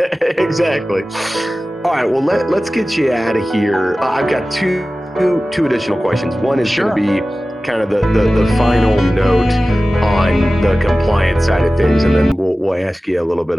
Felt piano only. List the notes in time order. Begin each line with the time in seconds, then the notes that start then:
0.38 A1 A2 E4 A4 B4
1.34 E4 A4 B4
2.30 E2 E3 E4 G#4 B4
3.26 E4 G#4 B4
3.50 F#5
3.74 F#5 G#5
3.97 G#4 E5 B5
4.20 D2 D3 F#4 A4 D5
5.15 F#4 A4 D5
5.64 E4 C#5
5.88 F#4 D5
6.12 B1 B2 D4 B4 C5
6.18 C#5
7.07 D4 B4 C#5
8.02 A2 E4 A4 B4
8.26 E4 A4 C#5
8.50 E4 A4 B4
8.73 E4 A4 C#5
8.97 E4 A4 B4
9.20 E4 A4 B4
9.45 E4 A4 B4
9.70 E4 A4 B4
9.93 E3 E4 G#4 B4
10.17 E4 G#4 D5
10.41 E4 G#4 D5
10.63 E4 G#4 B4
10.88 E4 G#4 D5
11.11 E4 G#4 B4
11.35 E4 G#4 B4
11.59 E4 G#4 D5
11.83 D3 D4 F#4 A4
12.07 D4 F#4 A4